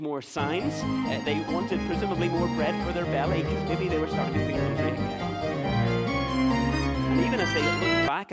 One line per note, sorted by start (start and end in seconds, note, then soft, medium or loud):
0.38 0.47 G#1 medium
0.38 0.58 G#2 medium
0.38 0.47 G#2 medium
0.38 0.46 F3 medium
0.38 0.49 D#4 medium
0.38 0.59 F5 medium
0.38 0.46 F5 medium
0.50 0.61 C4 medium
0.60 0.69 G#1 medium
0.60 0.80 G#2 medium
0.60 0.69 G#2 medium
0.60 0.84 D#3 medium
0.60 0.72 D#4 medium
0.60 0.84 C5 soft
0.60 0.83 D#5 medium
0.60 0.82 D#5 medium
0.71 0.83 C4 medium
0.82 0.91 G#1 medium
0.82 1.02 G#2 medium
0.82 0.91 G#2 medium
0.82 1.06 C4 medium
0.82 0.93 D#4 medium
0.82 1.06 G#4 soft
0.82 1.05 C6 medium
0.82 1.05 C6 loud
0.94 1.05 C4 medium
1.05 1.13 G#1 medium
1.05 1.13 G#2 medium
1.05 1.25 G#2 medium
1.05 1.27 A#3 medium
1.05 1.16 D#4 medium
1.05 1.28 C5 medium
1.05 1.26 A#5 medium
1.16 1.27 C4 medium
1.26 1.35 G#1 medium
1.26 1.46 G#2 medium
1.26 1.35 G#2 medium
1.26 1.36 G#3 medium
1.26 1.37 D#4 medium
1.26 1.49 A#4 soft
1.26 1.49 G#5 loud
1.26 1.48 G#5 medium
1.37 1.49 C4 medium
1.48 1.57 G#1 medium
1.48 1.68 G#2 medium
1.48 1.57 G#2 medium
1.48 1.54 C4 medium
1.48 1.60 D#4 medium
1.48 1.71 C5 medium
1.48 1.60 C6 medium
1.60 1.71 A#3 medium
1.60 1.69 C4 medium
1.60 1.71 A#5 medium
1.60 1.65 A#5 medium
1.70 1.91 C2 medium
1.70 1.79 C2 medium
1.70 1.93 G#3 medium
1.70 1.81 C4 medium
1.70 1.78 G#5 medium
1.70 1.92 G#5 loud
1.81 1.93 D#4 medium
1.91 2.13 C2 medium
1.91 2.01 C2 medium
1.91 2.15 G3 medium
1.91 2.03 C4 medium
1.91 2.16 C5 medium
1.91 2.13 G5 medium
1.91 2.15 G5 medium
2.03 2.14 D#4 medium
2.14 2.34 C2 medium
2.14 2.23 C2 medium
2.14 2.24 C2 medium
2.14 2.24 G#3 medium
2.14 2.24 C4 medium
2.14 2.38 G#4 medium
2.14 2.36 G#5 medium
2.14 2.37 G#5 loud
2.25 2.36 D#4 medium
2.35 2.56 C2 medium
2.35 2.45 C2 medium
2.35 2.61 A#3 medium
2.35 2.47 C4 medium
2.35 2.60 C5 medium
2.35 2.58 A#5 loud
2.35 2.58 A#5 medium
2.47 2.58 D#4 medium
2.58 2.67 C2 medium
2.58 2.78 C2 medium
2.58 2.67 C2 medium
2.58 2.82 G#3 medium
2.58 2.69 C4 medium
2.58 2.80 A#4 soft
2.58 2.80 G#5 medium
2.58 2.81 G#5 loud
2.70 2.81 D#4 medium
2.80 3.00 C2 medium
2.80 2.89 C2 medium
2.80 2.94 G3 medium
2.80 2.91 C4 medium
2.80 3.02 C5 medium
2.80 2.91 G5 medium
2.80 2.92 G5 loud
2.91 3.05 F3 medium
2.91 3.02 D#4 medium
2.91 3.02 F5 medium
2.91 3.03 F5 medium
3.01 3.22 D#2 medium
3.01 3.11 D#2 medium
3.01 3.25 D#3 medium
3.01 3.12 A#4 medium
3.01 3.24 D#5 medium
3.01 3.25 D#5 loud
3.13 3.24 G4 medium
3.24 3.44 D#2 medium
3.24 3.32 D#2 medium
3.24 3.49 C#3 medium
3.24 3.47 G4 medium
3.24 3.35 A#4 medium
3.24 3.46 C#5 medium
3.35 3.46 G4 medium
3.45 3.65 D#2 medium
3.45 3.54 D#2 medium
3.45 3.55 D#2 medium
3.45 3.69 G3 medium
3.45 3.56 A#4 medium
3.45 3.69 D#5 medium
3.45 3.67 G5 medium
3.45 3.68 G5 loud
3.57 3.68 G4 medium
3.67 3.87 D#2 medium
3.67 3.76 D#2 medium
3.67 3.77 D#2 medium
3.67 3.90 F3 medium
3.67 3.90 G4 medium
3.67 3.79 A#4 medium
3.67 3.90 F5 medium
3.67 3.77 F5 medium
3.79 3.90 G4 medium
3.88 4.09 D#2 medium
3.88 3.98 D#2 medium
3.88 3.99 D#2 medium
3.88 4.00 D#3 medium
3.88 4.11 F4 soft
3.88 4.00 A#4 medium
3.88 3.98 D#5 loud
3.88 3.99 D#5 medium
4.02 4.12 G4 medium
4.11 4.31 D#2 medium
4.11 4.20 D#2 medium
4.11 4.21 D#2 medium
4.11 4.23 G3 medium
4.11 4.33 G4 medium
4.11 4.23 A#4 medium
4.11 4.16 G5 medium
4.11 4.22 G5 loud
4.22 4.33 F3 medium
4.22 4.33 G4 medium
4.22 4.33 F5 medium
4.22 4.34 F5 medium
4.32 4.41 G1 medium
4.32 4.52 G2 medium
4.32 4.43 G2 medium
4.32 4.41 D#3 medium
4.32 4.44 G4 medium
4.32 4.55 D#5 medium
4.32 4.55 D#5 loud
4.45 4.55 D#4 medium
4.54 4.63 G1 medium
4.54 4.74 G2 medium
4.54 4.64 G2 medium
4.54 4.76 C#3 medium
4.54 4.66 G4 medium
4.54 4.77 A#4 medium
4.54 4.76 C#5 medium
4.54 4.64 C#5 loud
4.67 4.77 D#4 medium
4.75 4.85 G1 medium
4.75 4.96 G2 medium
4.75 4.86 G2 medium
4.75 4.86 D#3 loud
4.75 4.99 D#4 medium
4.75 4.87 G4 medium
4.75 4.85 D#5 medium
4.75 4.85 D#5 loud
4.88 4.99 D#4 medium
4.97 5.06 G1 medium
4.97 5.18 G2 medium
4.97 5.07 G2 medium
4.97 5.07 G3 medium
4.97 5.10 G4 medium
4.97 5.21 A#4 medium
4.97 5.20 G5 medium
4.97 5.20 G5 loud
5.10 5.21 D#4 medium
5.19 5.28 G1 medium
5.19 5.39 G2 medium
5.19 5.29 G2 medium
5.19 5.28 F3 loud
5.19 5.31 G4 medium
5.19 5.42 G#4 soft
5.19 5.27 F5 medium
5.19 5.43 F5 loud
5.31 5.42 D#4 medium
5.41 5.50 G1 medium
5.41 5.62 G2 medium
5.41 5.52 G2 medium
5.41 5.56 D#3 medium
5.41 5.53 G4 medium
5.41 5.64 A#4 medium
5.41 5.53 D#5 medium
5.41 5.53 D#5 loud
5.53 5.66 C#3 medium
5.53 5.64 D#4 medium
5.53 5.64 C#5 medium
5.63 6.05 A#1 medium
5.63 6.03 A#2 medium
5.63 6.05 A#2 loud
5.63 5.88 G3 loud
5.63 6.05 F4 medium
5.63 5.85 G5 loud
5.63 5.71 G5 medium
5.85 6.10 F3 medium
5.85 6.09 C#5 medium
5.85 6.07 F5 loud
5.85 6.07 F5 medium
6.07 6.51 C2 medium
6.07 6.47 C3 medium
6.07 6.51 C3 medium
6.07 6.30 C#4 loud
6.07 6.50 F4 medium
6.07 6.30 G4 medium
6.07 6.15 C#6 loud
6.07 6.29 C#6 loud
6.28 6.52 C4 medium
6.28 6.52 C#5 medium
6.28 6.50 C6 loud
6.28 6.51 C6 loud
6.51 6.95 C#2 medium
6.51 6.91 C#3 medium
6.51 6.95 C#3 medium
6.51 6.72 A#3 loud
6.51 6.94 F4 medium
6.51 6.73 C5 medium
6.51 6.73 A#5 loud
6.72 6.77 D#4 medium
6.72 6.94 C#5 medium
6.72 6.84 D#6 medium
6.72 6.84 D#6 loud
6.83 6.97 C#4 medium
6.83 6.87 C#6 medium
6.83 6.95 C#6 medium
6.94 7.38 C2 medium
6.94 7.34 C3 medium
6.94 7.38 C3 medium
6.94 7.19 C4 loud
6.94 7.38 E4 medium
6.94 7.02 C6 loud
6.94 7.03 C6 loud
7.15 7.41 A#3 medium
7.15 7.39 C5 medium
7.15 7.38 A#5 loud
7.15 7.38 A#5 medium
7.38 7.82 G#1 medium
7.38 7.78 G#2 medium
7.38 7.82 G#2 medium
7.38 7.81 E4 medium
7.38 7.61 G4 medium
7.38 7.61 G4 loud
7.38 7.60 G6 loud
7.59 7.82 F4 medium
7.59 7.83 C5 medium
7.59 7.82 F6 medium
7.59 7.83 F6 loud
7.81 8.08 A#1 medium
7.81 8.08 A#2 medium
7.81 8.08 E4 medium
7.81 8.06 E4 loud
7.81 8.04 A#4 soft
7.81 8.05 E6 loud
7.81 8.04 E6 loud
8.03 8.08 G4 medium
8.03 8.08 C5 medium
8.03 8.08 G6 medium
8.03 8.08 G6 loud